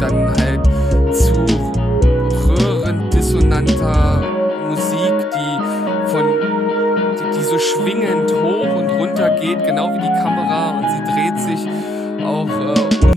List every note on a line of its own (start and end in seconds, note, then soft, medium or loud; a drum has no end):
0.00 0.62 C#4 medium
0.00 0.63 F4 medium
0.00 0.63 G#4 medium
0.00 0.63 A#4 medium
0.00 0.12 C#5 loud
0.08 0.32 A#1 medium
0.08 0.36 G#3 medium
0.08 0.36 C#4 medium
0.08 0.36 F4 medium
0.08 0.37 A#4 medium
0.08 0.67 D#5 loud
0.08 closed hi-hat medium
0.35 0.59 C#2 medium
0.35 0.64 A#2 medium
0.35 0.64 F3 medium
0.35 0.63 G#3 medium
0.35 0.63 C#4 medium
0.35 0.64 F4 medium
0.35 0.65 A#4 medium
0.35 snare loud
0.35 closed hi-hat medium
0.64 1.08 C#2 medium
0.64 0.80 G#3 medium
0.64 0.79 C#4 medium
0.64 0.78 F4 medium
0.64 0.78 A#4 medium
0.64 0.94 C#5 medium
0.64 kick medium
0.64 closed hi-hat medium
0.79 1.08 G#3 soft
0.79 1.07 C#4 soft
0.79 1.06 F4 soft
0.79 1.05 A#4 soft
0.91 1.12 C#4 medium
0.91 1.13 F4 medium
0.91 1.13 G#4 medium
0.91 1.50 A#4 loud
0.91 1.14 C#5 medium
0.91 kick medium
0.91 closed hi-hat medium
1.07 1.18 G#3 soft
1.07 1.19 C#4 soft
1.07 1.20 F4 soft
1.07 1.19 A#4 soft
1.19 1.64 A#1 medium
1.19 1.34 G#3 medium
1.19 1.81 C#4 medium
1.19 1.35 C#4 medium
1.19 1.81 F4 medium
1.19 1.34 F4 medium
1.19 1.81 G#4 medium
1.19 1.82 A#4 medium
1.19 1.33 A#4 medium
1.19 kick medium
1.19 closed hi-hat medium
1.34 1.46 G#3 soft
1.34 1.47 C#4 soft
1.34 1.48 F4 soft
1.34 1.47 A#4 soft
1.34 closed hi-hat soft
1.47 1.75 A#2 medium
1.47 1.75 F3 medium
1.47 1.74 G#3 medium
1.47 1.75 C#4 medium
1.47 1.76 F4 medium
1.47 2.00 G#4 medium
1.47 1.76 A#4 medium
1.47 snare loud
1.47 closed hi-hat medium
1.74 1.97 A#1 medium
1.74 2.03 G#3 medium
1.74 2.03 C#4 medium
1.74 2.04 F4 medium
1.74 closed hi-hat medium
1.78 2.04 A#4 medium
2.00 2.46 B1 medium
2.00 2.30 B2 medium
2.00 2.30 D#3 medium
2.00 2.28 F#3 medium
2.00 2.29 B3 medium
2.00 2.83 C#4 medium
2.00 2.83 D#4 medium
2.00 2.83 F#4 medium
2.00 2.30 F#4 medium
2.00 2.84 G#4 medium
2.00 2.51 B4 loud
2.00 kick medium
2.00 closed hi-hat medium
2.04 2.30 G#4 medium
2.29 2.56 F#3 soft
2.29 2.56 B3 medium
2.29 2.57 F#4 medium
2.29 2.57 G#4 medium
2.29 closed hi-hat medium
2.45 kick medium
2.49 2.59 C#5 medium
2.56 2.85 B2 medium
2.56 2.79 B2 medium
2.56 2.85 D#3 medium
2.56 2.83 F#3 medium
2.56 2.83 B3 medium
2.56 2.85 F#4 medium
2.56 2.85 G#4 medium
2.56 2.68 B4 medium
2.56 snare loud
2.56 closed hi-hat medium
2.67 2.77 A#4 medium
2.76 2.84 B4 medium
2.83 3.06 G#2 medium
2.83 3.00 F#3 soft
2.83 3.00 B3 medium
2.83 2.99 F#4 medium
2.83 2.98 G#4 medium
2.83 3.00 D#5 medium
2.83 closed hi-hat medium
2.99 3.12 F#3 soft
2.99 3.11 B3 soft
2.99 3.66 F#4 medium
2.99 3.12 F#4 soft
2.99 3.12 G#4 soft
3.11 3.25 C#2 medium
3.11 3.27 C#3 medium
3.11 3.27 G#3 medium
3.11 3.33 B3 medium
3.11 3.27 B3 medium
3.11 3.33 D#4 medium
3.11 3.26 F#4 medium
3.11 3.34 F#4 medium
3.11 3.34 G#4 medium
3.11 kick medium
3.11 closed hi-hat medium
3.27 3.37 B1 medium
3.27 3.38 G#3 soft
3.27 3.39 B3 soft
3.27 3.40 F#4 medium
3.27 closed hi-hat soft
3.38 3.55 G#1 medium
3.38 3.54 C#3 medium
3.38 3.55 G#3 medium
3.38 4.00 B3 medium
3.38 3.54 B3 medium
3.38 4.01 D#4 medium
3.38 4.01 F#4 medium
3.38 3.52 F#4 medium
3.38 4.02 A#4 medium
3.38 kick medium
3.38 closed hi-hat medium
3.54 3.76 C#2 medium
3.54 3.65 G#3 soft
3.54 3.65 B3 soft
3.54 3.67 F#4 soft
3.54 closed hi-hat soft
3.66 3.93 C#3 medium
3.66 3.93 G#3 medium
3.66 3.94 B3 medium
3.66 3.95 F#4 medium
3.66 3.92 C#5 medium
3.66 snare loud
3.66 closed hi-hat medium
3.82 3.92 A#1 medium
3.94 4.17 F1 medium
3.94 4.21 C#3 medium
3.94 4.21 G#3 medium
3.94 4.22 B3 medium
3.94 4.22 F#4 medium
3.94 4.73 C#5 medium
3.94 kick medium
3.94 closed hi-hat medium
4.22 4.49 F#3 medium
4.22 4.48 G#3 medium
4.22 4.49 D#4 medium
4.22 4.50 F#4 medium
4.22 4.50 A#4 medium
4.49 4.76 G#3 medium
4.49 4.77 D#4 medium
4.49 4.77 F#4 medium
4.49 4.78 A#4 medium
4.76 4.92 F#3 medium
4.76 4.92 G#3 medium
4.76 4.93 D#4 medium
4.76 4.92 F#4 medium
4.76 4.90 A#4 loud
4.76 5.28 C#5 medium
4.91 5.03 D#4 soft
4.91 5.04 F#4 medium
4.91 5.04 A#4 medium
5.03 5.19 G#3 medium
5.03 5.20 D#4 medium
5.03 5.19 F#4 medium
5.03 5.17 A#4 medium
5.18 5.58 D#4 soft
5.18 5.59 F#4 soft
5.18 5.59 A#4 medium
5.32 5.61 F5 loud
5.58 5.85 G#3 medium
5.58 5.86 D#4 medium
5.58 5.86 F#4 medium
5.58 5.87 A#4 medium
5.58 5.88 D#5 loud
5.86 6.14 F#3 medium
5.86 6.12 G#3 medium
5.86 6.13 D#4 medium
5.86 6.14 F#4 medium
5.86 6.15 A#4 medium
5.86 6.13 C#5 loud
6.13 6.29 G#3 medium
6.13 6.30 D#4 medium
6.13 6.29 F#4 medium
6.13 8.03 A#4 loud
6.13 6.28 A#4 medium
6.29 6.40 D#4 soft
6.29 6.40 F#4 medium
6.29 6.41 A#4 medium
6.40 6.69 F#3 medium
6.40 6.67 G#3 medium
6.40 6.68 D#4 medium
6.40 6.69 F#4 medium
6.40 6.70 A#4 medium
6.69 6.95 G#3 medium
6.69 6.96 D#4 medium
6.69 6.96 F#4 medium
6.69 6.97 A#4 medium
6.96 7.12 F#3 medium
6.96 7.12 G#3 medium
6.96 7.12 D#4 medium
6.96 7.11 F#4 loud
6.96 7.08 A#4 loud
7.10 7.22 D#4 soft
7.10 7.23 F#4 medium
7.10 7.23 A#4 medium
7.22 7.39 G#3 medium
7.22 7.39 D#4 medium
7.22 7.37 F#4 medium
7.22 7.36 A#4 medium
7.38 7.78 D#4 medium
7.38 7.79 F#4 medium
7.38 7.79 A#4 medium
7.79 8.05 G#3 medium
7.79 8.05 D#4 medium
7.79 8.06 F#4 medium
7.79 8.06 A#4 medium
8.06 8.34 F#3 medium
8.06 8.32 G#3 medium
8.06 8.33 D#4 loud
8.06 8.34 F#4 loud
8.06 8.62 A#4 loud
8.06 8.34 A#4 medium
8.33 8.49 G#3 medium
8.33 8.50 D#4 medium
8.33 8.50 F#4 medium
8.33 8.48 A#4 medium
8.49 8.63 D#4 soft
8.49 8.63 F#4 medium
8.49 8.62 A#4 medium
8.61 8.89 A#2 medium
8.61 8.87 F3 medium
8.61 8.88 G#3 loud
8.61 8.89 C#4 medium
8.61 8.89 F4 medium
8.61 9.17 C#5 loud
8.88 9.16 F3 medium
8.88 9.16 G#3 medium
8.88 9.17 C#4 medium
8.88 9.17 F4 medium
9.16 9.32 A#2 medium
9.16 9.32 F3 medium
9.16 9.32 G#3 medium
9.16 9.32 C#4 medium
9.16 9.30 F4 medium
9.16 9.72 D#5 loud
9.31 9.44 G#3 soft
9.31 9.45 C#4 medium
9.31 9.44 F4 medium
9.44 9.59 F3 medium
9.44 9.59 G#3 medium
9.44 9.58 C#4 medium
9.44 9.57 F4 medium
9.58 9.98 G#3 medium
9.58 9.99 C#4 medium
9.58 9.99 F4 medium
9.70 10.01 F5 loud
9.99 10.25 F3 medium
9.99 10.25 G#3 medium
9.99 10.26 C#4 medium
9.99 10.26 F4 medium
9.99 10.26 F#5 loud
10.25 10.54 A#2 medium
10.25 10.52 F3 medium
10.25 10.54 G#3 medium
10.25 10.54 C#4 medium
10.25 10.55 F4 medium
10.25 10.78 G#5 loud
10.53 10.69 F3 medium
10.53 10.69 G#3 medium
10.53 10.67 C#4 medium
10.53 10.66 F4 medium
10.67 10.81 G#3 medium
10.67 10.81 C#4 medium
10.67 10.81 F4 medium
10.81 11.09 B2 medium
10.81 11.06 D#3 medium
10.81 11.08 G#3 medium
10.81 11.08 D#4 medium
10.81 11.09 F#4 medium
10.81 11.88 G#5 loud
11.08 11.35 D#3 medium
11.08 11.36 G#3 medium
11.08 11.36 D#4 medium
11.08 11.37 F#4 medium
11.36 11.52 B2 medium
11.36 11.52 D#3 medium
11.36 11.52 G#3 medium
11.36 11.52 D#4 medium
11.36 11.50 F#4 medium
11.51 11.64 G#3 soft
11.51 11.65 D#4 medium
11.51 11.64 F#4 medium
11.65 11.80 D#3 medium
11.65 11.80 G#3 medium
11.65 11.79 D#4 medium
11.65 11.77 F#4 medium
11.79 12.18 G#3 soft
11.79 12.19 D#4 medium
11.79 12.19 F#4 medium
12.19 12.46 D#3 medium
12.19 12.47 G#3 medium
12.19 12.47 D#4 medium
12.19 12.48 F#4 medium
12.47 12.75 B2 medium
12.47 12.72 D#3 medium
12.47 12.74 G#3 medium
12.47 12.75 D#4 medium
12.47 12.75 F#4 medium
12.47 12.73 C#5 medium
12.74 12.89 D#3 medium
12.74 12.90 G#3 medium
12.74 12.90 D#4 medium
12.74 12.88 F#4 medium
12.74 13.00 C#5 medium
12.74 snare loud
12.89 13.01 G#3 soft
12.89 13.01 D#4 medium
12.89 13.01 F#4 medium
12.89 snare medium
13.01 13.13 F#1 loud
13.01 13.13 F#3 medium
13.01 13.13 G#3 medium
13.01 13.13 C#4 medium
13.01 13.13 D#4 medium
13.01 13.13 F#4 medium
13.01 13.13 G#4 medium
13.01 13.13 A#4 medium
13.01 13.13 C#5 loud
13.01 kick loud
13.01 closed hi-hat medium